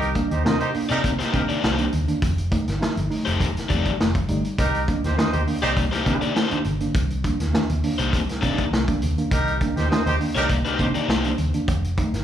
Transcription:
Already playing: C2
0.02 closed hi-hat
0.15 A#3 D4, kick, closed hi-hat
0.31 D#2 D#4 G4 C5, closed hi-hat
0.45 C3 A#3 D4 A#4 C5 D#5, snare
0.60 C3 D#4 G4 C5, closed hi-hat
0.74 A#3 D4, muted fingered electric bass stroke, open hi-hat
0.89 C3 A#3 D#4 G4 A#4 D5, closed hi-hat
1.04 C3, kick, closed hi-hat
1.19 A#3 D#4 G4 C5, snare, closed hi-hat
1.33 C3 D#3 A#3 D4 D#4 G4 A#4, kick, closed hi-hat
1.49 A#3 D4 D#4 G4 D5, closed hi-hat
1.62 C2 A#3 D#4 G4 C5, snare
1.78 D#3 A#3 D4, closed hi-hat
1.92 D#2 C3, closed hi-hat
2.08 D#3 A#3 D4, closed hi-hat
2.22 F1 F3, kick, closed hi-hat
2.38 closed hi-hat
2.51 A3 D#4, kick, closed hi-hat
2.68 G1, snare, closed hi-hat
2.80 A3 D#4, snare
2.96 G1 F3, closed hi-hat
3.10 A3 D#4, open hi-hat
3.25 F1 A3 D#4 G4 C5, closed hi-hat
3.40 F1 F3, kick, closed hi-hat
3.57 snare, closed hi-hat
3.69 F2 G3 A3 D#4 G4 D5, kick, closed hi-hat
3.85 A3 D#4, kick, closed hi-hat
3.99 F1 A3 D#4, snare
4.15 F3, kick, closed hi-hat
4.28 G1 G3 A3 D#4, closed hi-hat
4.45 closed hi-hat
4.58 C2 C3 D#4 G4 A#4, kick, closed hi-hat
4.75 closed hi-hat
4.88 A#3 D4, kick, closed hi-hat
5.03 D#2 D#4 G4 C5, snare, closed hi-hat
5.17 A#3 D4 A#4 C5 D#5, snare
5.32 D#2 C3 D#4 G4 C5, closed hi-hat
5.47 A#3 D4, open hi-hat
5.62 C2 A#3 D#4 G4 C5 D5, closed hi-hat
5.77 C2 C3, kick, closed hi-hat
5.91 A#3 D#4 G4 A#4 C5, snare, closed hi-hat
6.05 C3 D#3 A#3 D4 D#4 G4 A#4, kick, closed hi-hat
6.21 A#3 D4 D#4 G4 D5, closed hi-hat
6.35 A#3 D#4 G4 C5, snare
6.51 D#3 A#3 D4, muted fingered electric bass stroke, closed hi-hat
6.64 G1 C3, closed hi-hat
6.80 D#3 A#3 D4, closed hi-hat
6.94 C2, kick, closed hi-hat
7.10 closed hi-hat
7.24 A#3 D4, kick, closed hi-hat
7.40 D#2, snare, closed hi-hat
7.53 A#3 D4, snare
7.69 D#2 C3, closed hi-hat
7.84 A#3 D4, open hi-hat
7.98 C2 A#3 D#4 G4 C5, closed hi-hat
8.13 C2 C3, kick, closed hi-hat
8.29 snare, closed hi-hat
8.41 C3 D#3 A#3 D4 D#4 G4 D5, kick, closed hi-hat
8.58 A#3 D4, kick, closed hi-hat
8.72 C2, snare
8.88 D#3 A#3 D4, kick, closed hi-hat
9.02 D#2 C3, closed hi-hat
9.18 D#3 A#3 D4, closed hi-hat
9.31 C2 C3 D#4 G4 A#4, kick, closed hi-hat
9.47 closed hi-hat
9.61 A#3 D4, kick, closed hi-hat
9.77 D#2 D#4 G4 C5, snare, closed hi-hat
9.91 A#3 D4 A#4 C5 D#5, snare
10.06 D#2 C3 D#4 G4 C5, closed hi-hat
10.20 A#3 D4, open hi-hat
10.35 C2 A#3 D#4 G4 A#4 D5, closed hi-hat
10.49 C2 C3, kick, closed hi-hat
10.65 A#3 D#4 G4 A#4 C5, closed hi-hat
10.79 C3 D#3 A#3 D4 D#4 G4 C5, kick, closed hi-hat
10.94 A#3 D4 D#4 G4 D5, closed hi-hat
11.08 C2 A#3 D#4 G4 C5, snare
11.24 D#3 A#3 D4, closed hi-hat
11.38 D#2 C3, closed hi-hat
11.54 D#3 A#3 D4, closed hi-hat
11.68 F1 F3, kick, closed hi-hat
11.84 closed hi-hat
11.98 A3 D#4, kick, closed hi-hat
12.13 G1, snare, closed hi-hat

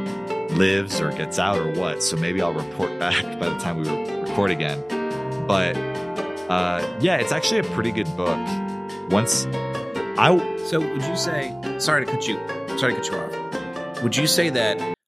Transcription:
Already playing: G3 C4 D4
0.06 A#1 A#2, kick, cross-stick, closed hi-hat, shaker
0.27 A4, closed hi-hat, shaker
0.49 G3 C4 D4 A#4, closed hi-hat, shaker
0.69 kick, closed hi-hat, shaker
0.90 F2 F3 G3 C4 D4, kick, cross-stick, closed hi-hat, shaker
0.95 C5
1.11 closed hi-hat, shaker
1.32 closed hi-hat, shaker
1.53 C4 G4 B4, kick, cross-stick, closed hi-hat, shaker
1.74 A1 A3, kick, closed hi-hat, shaker
1.96 closed hi-hat, shaker
2.17 cross-stick, closed hi-hat, shaker
2.38 C4 F#4 A4, kick, closed hi-hat, shaker
2.58 D2 D3, kick, cross-stick, closed hi-hat, shaker
2.80 C4 F#4 A4 C5, closed hi-hat, shaker
3.00 closed hi-hat, shaker
3.21 A#3 F4, kick, closed hi-hat, shaker
3.42 G1 G3, kick, cross-stick, closed hi-hat, shaker
3.46 A#4
3.63 closed hi-hat, shaker
3.84 A#3 F4 A4, closed hi-hat, shaker
3.89 A4
4.05 G4, kick, closed hi-hat, shaker
4.26 D2 D3 A#3 F4 A4, kick, cross-stick, closed hi-hat, shaker
4.47 closed hi-hat, shaker
4.69 closed hi-hat, shaker
4.90 A#3 D#4 G4, kick, cross-stick, closed hi-hat, shaker
5.11 C2 C3, kick, closed hi-hat, shaker
5.31 closed hi-hat, shaker
5.52 cross-stick, closed hi-hat, shaker
5.74 A3 D#4 G4, kick, closed hi-hat, shaker
5.95 F2 F3, kick, cross-stick, closed hi-hat, shaker
6.16 A3 D#4 G4 D5, closed hi-hat, shaker
6.37 closed hi-hat, shaker
6.57 D4 A4 C5, kick, closed hi-hat, shaker
6.79 A#1 A#3, kick, cross-stick, closed hi-hat, shaker
6.83 C5
7.00 closed hi-hat, shaker
7.20 D4 A4 C5, closed hi-hat, shaker
7.25 A#4
7.42 A4, kick, closed hi-hat, shaker
7.63 F2 F3 D4 A4 C5, kick, cross-stick, closed hi-hat, shaker
7.84 closed hi-hat, shaker
8.05 closed hi-hat, shaker
8.26 A#3 F4 A4, kick, cross-stick, closed hi-hat, shaker
8.47 G1 G3, kick, closed hi-hat, shaker
8.68 closed hi-hat, shaker
8.89 cross-stick, closed hi-hat, shaker
9.10 E4 A#4 C#5, kick, closed hi-hat, shaker
9.31 C2 C4, kick, cross-stick, closed hi-hat, shaker
9.52 E4 A#4 C#5, closed hi-hat, shaker
9.74 A2 C#5, closed hi-hat, shaker
9.95 G2 A3 E4 G4 A#4, kick, closed hi-hat, shaker
10.15 F2 F3 A4, kick, cross-stick, closed hi-hat, shaker
10.36 A3 E4 G4 A4, closed hi-hat, shaker
10.57 closed hi-hat, shaker
10.79 A3 E4 G4, kick, closed hi-hat, shaker
11.00 C2 C3 A3 E4 G4, kick, cross-stick, closed hi-hat, shaker
11.21 F4, closed hi-hat, shaker
11.42 closed hi-hat, shaker
11.63 C#4 G4, kick, cross-stick, closed hi-hat, shaker
11.83 A1 A3, kick, closed hi-hat, shaker
12.05 A4, closed hi-hat, shaker
12.26 C#4 G4 A#4, cross-stick, closed hi-hat, shaker
12.47 C#5, kick, closed hi-hat, shaker
12.68 E2 E3 C#4 G4 A#4, kick, cross-stick, closed hi-hat, shaker
12.89 C#4 G4 A#4, closed hi-hat, shaker
13.10 D5, closed hi-hat, shaker
13.31 A#4, kick, closed hi-hat, shaker
13.52 D2 D3 F3 C4 E4 C5, kick, cross-stick, closed hi-hat, shaker
13.73 D5, closed hi-hat, shaker
13.95 D5, closed hi-hat, shaker
14.15 F3 C4 E4 C5, kick, closed hi-hat, shaker
14.36 A1 A2, kick, cross-stick, closed hi-hat, shaker
14.57 A4, closed hi-hat, shaker
14.78 F3 C4 E4 A4, closed hi-hat, shaker

